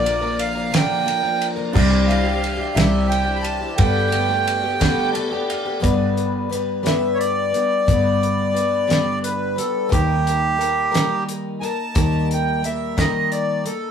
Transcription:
Already playing: picked electric bass A#1, tonewheel organ D4 F4 A#4 D5, grand piano F4 A#4 D5, accordion D5
0.03 twelve-string acoustic guitar F3 A#3 D4 A#4, ride
0.21 twelve-string acoustic guitar F3 A#3 D4 A#4
0.39 accordion F5, ride
0.55 twelve-string acoustic guitar F3 A#3 D4 A#4
0.71 twelve-string acoustic guitar A#2 D3 F3 A#3 D4 A#4, snare, ride
0.76 accordion G5
1.04 twelve-string acoustic guitar F3 A#3 D4 A#4, ride
1.23 twelve-string acoustic guitar F3 A#3 D4 A#4
1.41 ride
1.56 twelve-string acoustic guitar F3 A#3 D4 A#4
1.72 picked electric bass C2, twelve-string acoustic guitar C3 G3 D4 E4 G4, tonewheel organ E3 G4 C5 D5, grand piano D4 C5 D5, kick, crash
2.07 twelve-string acoustic guitar G3 D4 E4 G4, accordion F5, ride
2.23 twelve-string acoustic guitar D4 G4
2.44 ride
2.57 twelve-string acoustic guitar D4 E4 G4
2.74 picked electric bass C2, twelve-string acoustic guitar C3 G3 D4 E4 G4, accordion E5, snare, ride
3.07 twelve-string acoustic guitar G3 D4 E4 G4, accordion G5
3.12 ride
3.26 twelve-string acoustic guitar D4 E4 G4
3.35 accordion B5
3.42 accordion A5, ride
3.59 twelve-string acoustic guitar D4 E4 G4
3.75 picked electric bass G1, twelve-string acoustic guitar G2 D3 A3 B3 D4 G4, grand piano G4 A4 B4, accordion G5, kick, ride
3.80 tonewheel organ G4 A4 B4 D5
4.10 twelve-string acoustic guitar A3 B3 D4 G4, ride
4.28 twelve-string acoustic guitar A3 B3 D4 G4
4.47 ride
4.64 twelve-string acoustic guitar A3 B3 D4 G4
4.79 twelve-string acoustic guitar G2 D3 A3 B3 D4 G4, kick, snare, ride
5.13 twelve-string acoustic guitar A3 B3 D4 G4, grand piano A5, ride
5.31 twelve-string acoustic guitar A3 B3 D4 G4, grand piano G5
5.50 grand piano F5, ride
5.65 twelve-string acoustic guitar A3 B3 D4 G4
5.80 picked electric bass G1, twelve-string acoustic guitar G2 D3 G3 B3 D4 B4, kick, closed hi-hat
6.17 closed hi-hat
6.49 twelve-string acoustic guitar G3 B3 D4 B4, closed hi-hat
6.83 twelve-string acoustic guitar G2 D3 G3 B3 D4 B4, accordion E5, snare, closed hi-hat
7.14 accordion C#5
7.19 accordion D5, closed hi-hat
7.52 twelve-string acoustic guitar G3 B3 D4 B4, closed hi-hat
7.86 picked electric bass G1, twelve-string acoustic guitar G2 D3 G3 B3 D4 B4, kick, closed hi-hat
8.23 closed hi-hat
8.53 twelve-string acoustic guitar G3 B3 D4 B4, closed hi-hat
8.87 twelve-string acoustic guitar G2 D3 G3 B3 D4 B4, snare, closed hi-hat
9.24 accordion B4, closed hi-hat
9.56 twelve-string acoustic guitar G3 B3 D4 B4, accordion A4, closed hi-hat
9.89 picked electric bass D#2, twelve-string acoustic guitar D#3 G3 A#3 D#4 A#4, accordion G4, kick, closed hi-hat
10.27 closed hi-hat
10.56 twelve-string acoustic guitar G3 A#3 D#4 A#4
10.61 closed hi-hat
10.92 twelve-string acoustic guitar D#3 G3 A#3 D#4 A#4, snare, closed hi-hat
11.29 closed hi-hat
11.60 twelve-string acoustic guitar A#3 D#4 A#4, accordion G#5, closed hi-hat
11.64 accordion A5
11.94 picked electric bass D#2, twelve-string acoustic guitar D#3 G3 A#3 D#4 A#4, kick, closed hi-hat
12.31 accordion G5, closed hi-hat
12.62 twelve-string acoustic guitar G3 A#3 A#4, accordion E5, closed hi-hat
12.97 twelve-string acoustic guitar D#3 G3 A#3 D#4 A#4, accordion D#5, kick, snare, closed hi-hat
13.31 accordion D5, closed hi-hat
13.64 twelve-string acoustic guitar A#3 D#4, accordion A4, closed hi-hat

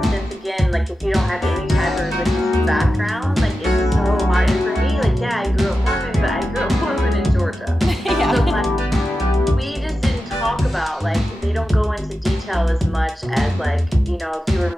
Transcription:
0.03 analog synth bass A1, kick, snare, clap, closed hi-hat
0.17 closed hi-hat
0.31 closed hi-hat
0.45 closed hi-hat
0.58 kick, closed hi-hat
0.72 analog synth bass D2, closed hi-hat
0.86 closed hi-hat
1.00 analog synth bass A1, closed hi-hat
1.14 analog synth bass A2, kick, snare, clap, closed hi-hat
1.28 closed hi-hat
1.42 analog synth bass E2, analog polysynth B3 D4 E4 G4, open hi-hat
1.56 analog synth bass G1, closed hi-hat
1.69 analog synth bass G#1, analog synth pad C#3 F#3 G#3 A#3 D#4, analog polysynth A#3 C#4 D#4 F#4, kick, closed hi-hat, crash
1.84 closed hi-hat
1.97 analog synth bass G#1, closed hi-hat
2.11 horn section D#4 F#4 A#4, closed hi-hat
2.25 analog polysynth A#3 C#4 D#4 F#4, kick, snare, clap, closed hi-hat
2.39 closed hi-hat
2.53 analog synth bass D#2, horn section D#4 F#4 A#4, closed hi-hat
2.67 closed hi-hat
2.80 analog synth bass G#2, kick, closed hi-hat
2.95 closed hi-hat
3.09 closed hi-hat
3.22 analog synth bass F#2, closed hi-hat
3.36 analog synth bass G#2, kick, snare, clap, closed hi-hat
3.50 closed hi-hat
3.64 analog synth bass B1, analog synth pad F#3 A3 B3 E4, analog polysynth A3 C#4 E4 F#4, horn section F#4 A4 C#5, open hi-hat
3.78 analog synth bass A#1, closed hi-hat
3.92 analog synth bass B1, kick, closed hi-hat
4.06 closed hi-hat
4.20 analog synth bass B1, closed hi-hat
4.33 horn section F#4 A4 C#5, closed hi-hat
4.47 analog polysynth A3 C#4 E4 F#4, kick, snare, clap, closed hi-hat
4.61 closed hi-hat
4.75 analog synth bass C#2, horn section F#4 A4 C#5, closed hi-hat
4.90 closed hi-hat
5.03 analog synth bass B2, kick, closed hi-hat
5.17 closed hi-hat
5.31 closed hi-hat
5.45 analog synth bass B1, closed hi-hat
5.58 analog synth bass B1, kick, snare, clap, closed hi-hat
5.72 closed hi-hat
5.86 analog synth bass F1, horn section F#4 A4 C#5, open hi-hat
6.01 closed hi-hat
6.14 analog synth bass F#1, analog synth pad G#3, analog polysynth B3 C#4 E4 G#4, kick, closed hi-hat
6.28 closed hi-hat
6.42 analog synth bass F#1, closed hi-hat
6.55 horn section E4 G#4 C#5, closed hi-hat
6.69 analog polysynth B3 C#4 E4 G#4, kick, snare, clap, closed hi-hat
6.83 closed hi-hat
6.97 analog synth bass C#2, horn section E4 G#4 C#5, closed hi-hat
7.12 closed hi-hat
7.25 analog synth bass F#2, kick, closed hi-hat
7.39 closed hi-hat
7.53 closed hi-hat
7.67 analog synth bass E2, closed hi-hat
7.81 analog synth bass F#2, kick, snare, clap, closed hi-hat
7.95 closed hi-hat
8.08 analog synth bass A1, analog synth pad D3 G3 A3 B3, analog polysynth B3 D4 E4 G4, horn section G4 B4 D5, open hi-hat
8.22 analog synth bass G#1, closed hi-hat
8.36 analog synth bass A1, kick, closed hi-hat
8.50 closed hi-hat
8.64 analog synth bass A1, closed hi-hat
8.78 horn section G4 B4 D5, closed hi-hat
8.91 analog polysynth B3 D4 E4 G4, kick, snare, clap, closed hi-hat
9.06 closed hi-hat
9.20 analog synth bass B1, horn section G4 B4 D5, closed hi-hat
9.34 closed hi-hat
9.47 analog synth bass G2, kick, closed hi-hat
9.61 closed hi-hat
9.75 analog synth bass A1, closed hi-hat
9.89 analog synth bass A1, closed hi-hat
10.03 analog synth bass E2, kick, snare, clap, closed hi-hat
10.17 closed hi-hat
10.31 analog synth bass F#1, horn section G4 B4 D5, open hi-hat
10.45 analog synth bass G1, closed hi-hat
10.59 analog synth bass G#1, kick, closed hi-hat, crash
10.73 closed hi-hat
10.86 closed hi-hat
11.00 analog synth bass G#2, closed hi-hat
11.14 kick, snare, clap, closed hi-hat
11.28 closed hi-hat
11.42 analog synth bass D#2, closed hi-hat
11.56 closed hi-hat
11.69 analog synth bass C#2, kick, closed hi-hat
11.84 closed hi-hat
11.97 analog synth bass G#1, closed hi-hat
12.11 closed hi-hat
12.25 kick, snare, clap, closed hi-hat
12.39 closed hi-hat
12.53 analog synth bass B1, closed hi-hat
12.67 closed hi-hat
12.81 analog synth bass B1, kick, closed hi-hat
12.95 closed hi-hat
13.09 closed hi-hat
13.22 analog synth bass B2, closed hi-hat
13.36 analog synth bass F#2, kick, snare, clap, closed hi-hat
13.50 closed hi-hat
13.64 analog synth bass E2, closed hi-hat
13.78 closed hi-hat
13.92 analog synth bass C#2, kick, closed hi-hat
14.06 closed hi-hat
14.20 closed hi-hat
14.33 closed hi-hat
14.47 analog synth bass E2, kick, snare, clap, closed hi-hat
14.61 closed hi-hat

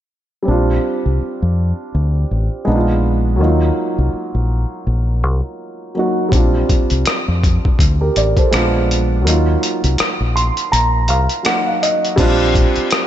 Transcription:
0.43 grand piano G3 C4
0.48 fingered electric bass A#1, grand piano D4 F4
1.06 fingered electric bass C2
1.21 muted fingered electric bass stroke
1.42 fingered electric bass F2
1.95 fingered electric bass D2
2.31 fingered electric bass A1
2.65 fingered electric bass A#1, grand piano G#3 B3 D4
2.69 grand piano D#4
2.75 grand piano F4
3.36 grand piano F#3 A#3
3.41 fingered electric bass D#2, grand piano D#4 F4
3.98 fingered electric bass C2
4.14 muted fingered electric bass stroke
4.35 fingered electric bass A#1
4.87 fingered electric bass A#1
5.23 fingered electric bass C2
5.95 grand piano F#3 A#3 D#4
5.99 grand piano F#4
6.29 fingered electric bass A#1, grand piano G3 C4, kick
6.33 grand piano D4, closed hi-hat
6.37 grand piano F4
6.69 kick, closed hi-hat
6.90 fingered electric bass C2, closed hi-hat
7.06 cross-stick, closed hi-hat
7.28 fingered electric bass F2
7.44 kick, closed hi-hat
7.65 kick
7.79 fingered electric bass D2, kick, closed hi-hat
8.01 grand piano G4 A#4
8.16 fingered electric bass A1, grand piano A#4 D5, closed hi-hat
8.37 grand piano A4 C5, kick, closed hi-hat
8.51 fingered electric bass A#1, grand piano G#3 B3 D4, cross-stick, closed hi-hat
8.55 grand piano F4
8.91 closed hi-hat
9.22 grand piano F#3 A#3
9.26 fingered electric bass D#2, grand piano D#4 F4, closed hi-hat
9.63 closed hi-hat
9.84 fingered electric bass C2, closed hi-hat
9.98 cross-stick, closed hi-hat
10.20 fingered electric bass A#1
10.36 grand piano C6, closed hi-hat
10.57 closed hi-hat
10.72 fingered electric bass A#1, grand piano A#5, closed hi-hat
11.08 fingered electric bass C2, grand piano F5, closed hi-hat
11.29 closed hi-hat
11.43 grand piano F#3 A#3 D#4 F#5, cross-stick, closed hi-hat
11.47 grand piano F#4
11.67 grand piano F5
11.83 grand piano D#5, closed hi-hat
12.05 closed hi-hat
12.16 fingered electric bass A#1, grand piano G3 C4 D4, kick, closed hi-hat, crash
12.20 grand piano F4
12.55 kick, closed hi-hat
12.76 muted fingered electric bass stroke, closed hi-hat
12.91 cross-stick, closed hi-hat

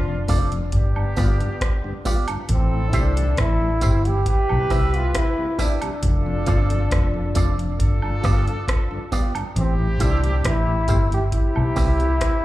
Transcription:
Already playing: fingered electric bass F1, horn section C4 D4 F4, trombone D4
0.08 tonewheel organ F2 C3
0.28 fingered electric bass F1, tonewheel organ A3 D4 F4, clean electric guitar C4 F4 A4 D5, kick, open hi-hat, tambourine
0.52 tonewheel organ F2 C3, closed hi-hat
0.72 fingered electric bass G1, horn section B3 D4 G4, kick, closed hi-hat
0.96 tonewheel organ G2 D3, high woodblock
1.16 fingered electric bass G1, tonewheel organ G3 B3 F4, clean electric guitar B3 F4 G4 D5, kick, cross-stick, open hi-hat, tambourine
1.40 tonewheel organ G2 D3, closed hi-hat
1.61 kick, cross-stick, closed hi-hat
1.84 tonewheel organ G2 D3
2.05 tonewheel organ G3 B3 F4, clean electric guitar B3 F4 G4 D5, kick, open hi-hat, tambourine
2.28 tonewheel organ G2 D3, closed hi-hat, high woodblock
2.49 fingered electric bass A1, horn section C4 E4 A4, kick, closed hi-hat
2.53 trombone C4
2.74 tonewheel organ A2 E3
2.90 trombone E4, clean electric guitar E4 G4, closed hi-hat, tambourine
2.94 fingered electric bass C2, tonewheel organ A3 C4 G4, trombone D4, clean electric guitar C5 E5, kick
3.17 tonewheel organ A2 E3, closed hi-hat
3.37 fingered electric bass A1, trombone E4, kick, cross-stick, closed hi-hat
3.61 tonewheel organ A2 E3
3.81 fingered electric bass G1, tonewheel organ A3 C4 G4, clean electric guitar E4 G4 C5 E5, kick, closed hi-hat, tambourine
4.05 tonewheel organ A2 E3, trombone G4, closed hi-hat
4.26 horn section E4 G4 B4, trombone G4, kick, closed hi-hat
4.49 fingered electric bass B1, tonewheel organ C3 G3, high woodblock
4.70 fingered electric bass C2, tonewheel organ B3 C4 E4, clean electric guitar E4 G4 B4 E5, kick, cross-stick, open hi-hat, tambourine
4.94 tonewheel organ C3 G3, trombone F4, closed hi-hat
5.14 trombone E4, kick, cross-stick, closed hi-hat
5.38 tonewheel organ C3 G3
5.59 tonewheel organ B3 C4 E4, trombone D4, clean electric guitar E4 G4 B4 E5, kick, open hi-hat, tambourine
5.81 tonewheel organ C3 G3, closed hi-hat, high woodblock
6.03 fingered electric bass F1, horn section D4 F4 A4, kick, closed hi-hat
6.26 tonewheel organ F2 C3
6.46 fingered electric bass G1, tonewheel organ A3 D4 F4, clean electric guitar C4 F4 A4 D5, kick, closed hi-hat, tambourine
6.70 tonewheel organ F2 C3, closed hi-hat
6.91 fingered electric bass F1, kick, cross-stick, closed hi-hat
7.14 tonewheel organ F2 C3
7.34 fingered electric bass F1, tonewheel organ A3 D4 F4, clean electric guitar C4 F4 A4 D5, kick, closed hi-hat, tambourine
7.58 tonewheel organ F2 C3, closed hi-hat
7.79 fingered electric bass G1, horn section D4 F4 A4, kick, closed hi-hat
8.02 tonewheel organ G2 D3, high woodblock
8.23 fingered electric bass G1, tonewheel organ G3 B3 F4, clean electric guitar B3 F4 G4 D5, kick, cross-stick, open hi-hat, tambourine
8.46 tonewheel organ G2 D3, closed hi-hat
8.68 kick, cross-stick, closed hi-hat
8.91 tonewheel organ G2 D3
9.12 tonewheel organ G3 B3 F4, clean electric guitar B3 F4 G4 D5, kick, open hi-hat, tambourine
9.35 tonewheel organ G2 D3, closed hi-hat, high woodblock
9.56 fingered electric bass A1, horn section C4 E4 G4, trombone C4, kick, closed hi-hat
9.79 tonewheel organ A2 E3
9.99 fingered electric bass C2, tonewheel organ A3 C4 G4, trombone D4, clean electric guitar E4 G4 C5 E5, kick, closed hi-hat, tambourine
10.23 tonewheel organ A2 E3, closed hi-hat
10.44 fingered electric bass A1, trombone E4, kick, cross-stick, closed hi-hat
10.67 tonewheel organ A2 E3
10.88 fingered electric bass G1, tonewheel organ A3 C4 G4, clean electric guitar E4 G4 C5 E5, kick, closed hi-hat, tambourine
11.11 tonewheel organ A2 E3, trombone G4, closed hi-hat
11.32 horn section C4 E4 G4, trombone E4, kick, closed hi-hat
11.55 fingered electric bass B1, tonewheel organ C3 G3, high woodblock
11.76 fingered electric bass C2, tonewheel organ B3 C4 E4, clean electric guitar C4 G4 B4 E5, kick, cross-stick, open hi-hat, tambourine
12.00 tonewheel organ C3 G3, closed hi-hat
12.21 kick, cross-stick, closed hi-hat

